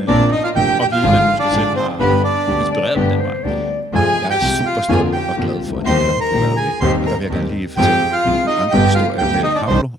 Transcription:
0.07 grand piano A#1 A#2 C3 F3 A#3 D4, double bass A#1, string section C4 D4 A#4, violin D4, bandoneon D5
0.32 violin D#4, bandoneon D#5
0.44 violin F4, bandoneon F5
0.55 double bass F1, grand piano F1 F2 C3 F3 A#3 D4, string section C4 D4 A#4, violin G4, bandoneon G5
0.80 violin G4, bandoneon G5
0.92 violin F4, bandoneon F5
1.03 double bass G#1, grand piano G#1 G#2 D3 F3 G#3 F4, string section D4 F4 G#4
1.40 violin D4, bandoneon D5
1.51 grand piano G#1 G#2 D3 F3 G#3 F4, double bass G#1, string section D4 F4 G#4
1.76 violin C4, bandoneon C5
1.99 double bass G1, grand piano G1 G2 D3 G3 B3 G4, violin B3, string section B3 D4 G4, bandoneon B4
2.23 violin D4, bandoneon D5
2.47 grand piano D2 D3 G3 B3 G4, double bass D2, string section B3 D4 G4
2.72 clarinet D5
2.95 grand piano G1 G2 D3 G3 B3 G4, double bass G1, string section B3 D4 G4, clarinet B4
3.20 clarinet C5
3.44 double bass D2, grand piano D2 D3 G3 B3 G4, string section B3 D4 G4, clarinet D5
3.93 double bass F2, grand piano F2 C3 F3 G#3 F4, string section G#3 C4 F4, violin G#4, bandoneon G#5
4.30 violin G4, bandoneon G5
4.41 double bass C2, grand piano C2 C3 F3 G#3 F4, string section G#3 C4 F4
4.66 violin F4, bandoneon F5
4.89 double bass F2, grand piano F2 D3 F3 A#3 F4, string section A#3 D4 F4, violin G#4, bandoneon G#5
5.13 violin G4, bandoneon G5
5.37 grand piano F2 D3 F3 A#3 F4, double bass F2, string section A#3 D4 F4
5.61 double bass C#2
5.68 grand piano C2
5.74 grand piano C#2
5.81 grand piano D2
5.85 double bass D#2, grand piano D#2 D#3 G3 A#3 G4, string section A#3 D#4 G4, violin C5, bandoneon C6
6.21 violin A#4, bandoneon A#5
6.33 double bass A#1, grand piano A#1 A#2 D#3 G3 A#3 G4, string section A#3 D#4 G4
6.57 violin G#4, bandoneon G#5
6.80 double bass D#2, grand piano D#2 D#3 G3 C4 G4, string section C4 D#4 G4, violin C5, bandoneon C6
7.06 violin A#4, bandoneon A#5
7.30 grand piano D#2 D#3 G3 C4 G4, double bass D#2, string section C4 D#4 G4
7.77 double bass F2, grand piano F2 F3 G#3 C4 G#4, string section C4 F4 G#4, violin G4, bandoneon G5
8.12 violin F4, bandoneon F5
8.25 grand piano C2 C3 F3 G#3 C4 G#4, double bass C2, string section C4 F4 G#4
8.47 violin D#4, bandoneon D#5
8.72 double bass G1, grand piano G1 G2 D3 G3 B3 G4, string section D4 G4 B4, violin G4, bandoneon G5
8.95 violin F4, bandoneon F5
9.18 double bass D2, grand piano D2 D3 G3 B3 G4, string section D4 G4 B4, violin G4, bandoneon G5
9.43 violin D#4, bandoneon D#5
9.55 violin D4, bandoneon D5
9.67 double bass C2, grand piano C2 C3 D#3 C4 D4 G4, violin C4, string section D4 D#4 C5, bandoneon C5

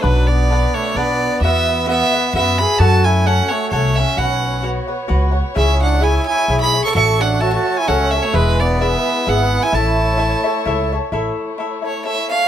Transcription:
0.01 upright bass B1, trumpet F#3, violin section B3 F#4 D5, cavaquinho D4 B4 D5 F#5, violin B4
0.27 trumpet B3, violin D5
0.50 cavaquinho D4 B4 D5 F#5
0.74 trumpet A3, violin C#5
0.95 upright bass B1, trumpet B3, cavaquinho D4 B4 D5 F#5, violin D5
1.41 upright bass E2, trumpet B3, cavaquinho F#4 B4 E5, violin section E5, violin E5
1.45 cavaquinho F#5
1.87 trumpet B3, cavaquinho F#4 B4 E5 F#5, violin E5
2.14 cavaquinho B4 E5 F#5
2.34 upright bass F#2, trumpet B3, cavaquinho F#4 B4 E5 F#5, violin E5
2.58 trumpet G#4, violin B5
2.78 upright bass F#2, violin section A3 A4, trumpet F#4, cavaquinho A4 C#5 F#5 G#5, violin A5
3.04 trumpet E4, violin G#5
3.26 trumpet C#4, cavaquinho A4 C#5 F#5 G#5, violin F#5
3.48 trumpet A3, violin C#5, cavaquinho C#5 F#5 G#5
3.71 upright bass C2, trumpet A3, cavaquinho A4 C#5 F#5 G#5, violin C#5
3.95 cavaquinho C#5 F#5 G#5, violin E5
4.00 trumpet C#4
4.17 upright bass B1, violin section B3 C#5, trumpet C#4, cavaquinho F#4 B4 C#5 F#5, violin F#5
4.63 cavaquinho F#4 B4 C#5 F#5
4.88 cavaquinho B4 C#5 F#5
5.08 upright bass C#2, cavaquinho F#4 B4 C#5 F#5
5.31 cavaquinho B4 C#5 F#5
5.55 upright bass C#2, violin section G#3 E4, trumpet C#4, cavaquinho E4 G#4 C#5 E5, violin E5
5.82 trumpet D4, violin F#5
6.00 cavaquinho E4 G#4 C#5 E5, trumpet E4, violin G#5
6.26 trumpet E4, violin G#5
6.48 upright bass B1, cavaquinho E4 G#4 C#5 E5
6.61 trumpet G#4, violin B5
6.73 cavaquinho G#4 C#5 E5
6.84 trumpet A4, violin C#6
6.95 upright bass A1, violin section A3 F#4 C#5, cavaquinho F#4 A4 C#5 E5, trumpet A4, violin C#6
7.21 trumpet D4, violin F#5
7.40 cavaquinho F#4 A4 C#5 E5, trumpet F#4, violin A5
7.53 trumpet F#4, violin A5
7.77 trumpet E4, violin G#5
7.87 upright bass C#2, trumpet C#4, cavaquinho F#4 A4 C#5 E5, violin F#5
8.10 cavaquinho C#5 E5, violin E5
8.14 trumpet C#4, cavaquinho A4
8.22 trumpet A3, violin C#5
8.33 upright bass E1, violin section G#3 E4 B4, cavaquinho E4 G#4 B4 E5, violin B4
8.37 trumpet G#3
8.60 trumpet B3, violin D5
8.80 trumpet B3, cavaquinho E4 G#4 B4 E5, violin E5
9.27 upright bass G#1, trumpet B3, cavaquinho E4 G#4 B4 E5, violin F#5
9.62 trumpet E4, violin G#5
9.72 upright bass A1, violin section A3 C#5, cavaquinho E4 A4 C#5 E5, trumpet E4, violin A5
10.17 cavaquinho E4 A4 C#5 E5
10.44 cavaquinho A4 C#5 E5
10.65 upright bass C#2, cavaquinho E4 A4 C#5 E5
10.92 cavaquinho A4 C#5 E5
11.12 upright bass A1, violin section A3 E4 C#5, cavaquinho E4 A4 C#5 E5
11.58 cavaquinho E4 A4 C#5 E5
11.82 cavaquinho A4 C#5 E5
11.86 violin C#5
12.05 cavaquinho E4 A4 C#5 E5, violin E5
12.28 cavaquinho A4 C#5 E5, violin F5

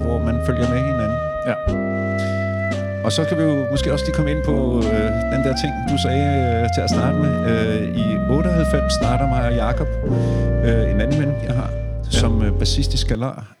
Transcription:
Already playing: upright bass D#2, grand piano D3 C4 F4 G4 G#4 A#4 C5, clarinet D#5
0.62 brush sweep, snare, hi-hat pedal
1.34 muted upright bass stroke
1.66 upright bass G2, grand piano G3 C4 F4, brush sweep, snare
1.71 grand piano A#4 D5, clarinet E5
2.71 clarinet D5, brush sweep, snare, hi-hat pedal
3.75 upright bass C2, clarinet C5, brush sweep
4.49 grand piano A#3 C#4 E4 G4 C5
4.81 clarinet E5, brush sweep, snare, hi-hat pedal
5.54 clarinet G5
5.86 upright bass F2, clarinet F5, brush sweep, snare
6.90 grand piano F3 A#3 D#4, clarinet D#5, brush sweep, snare, hi-hat pedal
6.94 grand piano G#4 C5
7.65 clarinet D5
7.96 upright bass C2, clarinet D#5, brush sweep
9.01 upright bass A1, clarinet F5, brush sweep, snare, hi-hat pedal
9.40 clarinet D5
9.74 clarinet C5
10.03 upright bass A#1, grand piano D3 G3, brush sweep
10.08 grand piano C4 F4, clarinet D5
10.13 grand piano A#4
11.10 upright bass A1, brush sweep, snare, hi-hat pedal
12.13 upright bass F1, grand piano G#3 D4 G4 C5, brush sweep, snare

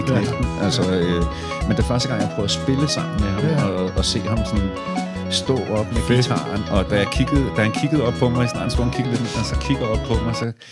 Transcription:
Already playing: fingered electric bass E2, clean electric guitar E2 E3 G#4 C#5
0.04 clean electric guitar C#4
0.13 clean electric guitar B4
0.23 fingered electric bass E2, clean electric guitar G#4, snare
0.33 clean electric guitar C#5
0.42 clean electric guitar E2 G#4 B4, fingered electric bass E2, kick, crash
0.62 clean electric guitar C#4 F#4, closed hi-hat
0.73 fingered electric bass E3, clean electric guitar G#4
0.82 clean electric guitar E3 B4, snare, closed hi-hat
0.92 clean electric guitar G#4
1.02 fingered electric bass E2, clean electric guitar G#4 B4, closed hi-hat
1.12 clean electric guitar C#5
1.21 clean electric guitar C#4, kick, closed hi-hat
1.32 fingered electric bass E2, clean electric guitar B4
1.41 clean electric guitar G#4, closed hi-hat
1.51 clean electric guitar C#5
1.61 fingered electric bass E3, clean electric guitar F#4 E5, kick, closed hi-hat
1.71 clean electric guitar C#5
1.80 fingered electric bass E2, clean electric guitar E2 G#4 B4, kick, closed hi-hat
2.00 clean electric guitar C#4 C#5, closed hi-hat
2.10 fingered electric bass E3, clean electric guitar C#5
2.20 clean electric guitar E3 F#5, snare, closed hi-hat
2.30 clean electric guitar E5
2.39 fingered electric bass E2, clean electric guitar G#4 B4, closed hi-hat
2.49 clean electric guitar C#5
2.59 clean electric guitar C#4, closed hi-hat
2.69 fingered electric bass E2, clean electric guitar B4
2.78 clean electric guitar G#4 C#5, snare, closed hi-hat
2.89 clean electric guitar D#5
2.98 fingered electric bass E3, clean electric guitar F#4 E5, closed hi-hat
3.08 clean electric guitar D#5
3.19 fingered electric bass F#2, clean electric guitar F#2 F#3 A3 C#4 C#5, kick, closed hi-hat
3.23 clean electric guitar E4
3.38 clean electric guitar A3 G#4, closed hi-hat
3.48 fingered electric bass F#3, clean electric guitar A4
3.58 clean electric guitar F#3 C#5, snare, closed hi-hat
3.67 clean electric guitar G#4
3.77 fingered electric bass F#2, clean electric guitar C#4 B4, closed hi-hat
3.87 clean electric guitar C#5
3.97 clean electric guitar A3, kick, closed hi-hat
4.07 fingered electric bass F#2, clean electric guitar B4
4.17 clean electric guitar C#4 G#4, closed hi-hat
4.27 clean electric guitar C#5
4.37 fingered electric bass F#3, clean electric guitar E4 E5, kick, closed hi-hat
4.47 clean electric guitar C#5
4.56 fingered electric bass F#2, clean electric guitar F#2 E4 B4, kick, closed hi-hat
4.76 clean electric guitar A3 C#5, closed hi-hat
4.86 fingered electric bass F#3, clean electric guitar C#5
4.96 clean electric guitar F#3 F#5, snare, closed hi-hat
5.06 clean electric guitar E5
5.15 fingered electric bass F#2, clean electric guitar C#4 B4, closed hi-hat
5.26 clean electric guitar C#5
5.36 clean electric guitar A2, closed hi-hat
5.46 fingered electric bass F#2, clean electric guitar B4
5.56 clean electric guitar G#2 C#5, closed hi-hat
5.66 clean electric guitar D#5
5.76 fingered electric bass F#2, clean electric guitar F#2 E5, snare, closed hi-hat
5.86 clean electric guitar D#5
5.96 fingered electric bass E2, clean electric guitar E2 G#4 B4, kick, closed hi-hat
6.16 clean electric guitar C#4 F#4, snare, closed hi-hat
6.26 fingered electric bass E3, clean electric guitar G#4
6.36 clean electric guitar E3 B4, snare, closed hi-hat
6.46 clean electric guitar G#4
6.56 fingered electric bass E2, clean electric guitar G#4 B4, closed hi-hat
6.66 clean electric guitar C#5
6.75 clean electric guitar C#4, kick, closed hi-hat
6.86 fingered electric bass E2, clean electric guitar B4
6.95 clean electric guitar G#4, closed hi-hat
7.06 clean electric guitar C#5
7.15 fingered electric bass E3, clean electric guitar F#4 E5, kick, closed hi-hat
7.27 clean electric guitar C#5
7.35 fingered electric bass E2, clean electric guitar E2 G#4 B4, kick, closed hi-hat
7.55 clean electric guitar C#4 C#5, closed hi-hat
7.65 fingered electric bass E3, clean electric guitar C#5
7.75 clean electric guitar E3 F#5, snare, closed hi-hat
7.85 clean electric guitar E5
7.95 fingered electric bass E2, clean electric guitar G#4 B4, closed hi-hat
8.05 clean electric guitar C#5
8.15 clean electric guitar C#4, closed hi-hat
8.25 fingered electric bass E2, clean electric guitar B4
8.35 clean electric guitar G#4 C#5, closed hi-hat
8.45 clean electric guitar D#5
8.54 fingered electric bass D2, clean electric guitar F#4 E5, closed hi-hat
8.65 clean electric guitar D#5
8.74 fingered electric bass C#2, clean electric guitar C#3 E3 B3 D#4 F#4 B4, kick, closed hi-hat
8.95 clean electric guitar A3 F#4, snare, closed hi-hat
9.04 fingered electric bass C#3, clean electric guitar B3 G#4
9.14 clean electric guitar E3 B4, snare, closed hi-hat
9.25 clean electric guitar G#4
9.34 fingered electric bass C#2, clean electric guitar D#4 B4, snare, closed hi-hat
9.45 clean electric guitar C#5
9.54 clean electric guitar B3, kick, closed hi-hat
9.64 fingered electric bass C#2, clean electric guitar B4
9.74 clean electric guitar D#4 G#4, closed hi-hat
9.84 clean electric guitar C#5
9.93 fingered electric bass C#3, clean electric guitar E4 E5, kick, closed hi-hat
10.04 clean electric guitar F#4 C#5
10.14 fingered electric bass E2, clean electric guitar E2 E3 B3 D#4 G#4 B4, kick, closed hi-hat
10.33 clean electric guitar B3 C#5, closed hi-hat

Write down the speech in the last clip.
knægten. Ja, altså, øh, men det er første gang, jeg prøver at spille sammen med ham, Ja. ja. og, og se ham sådan stå op med Fedt. gitaren, og da, jeg kiggede, da han kiggede op på mig, snart stod han kiggede lidt og så kigger op på mig, så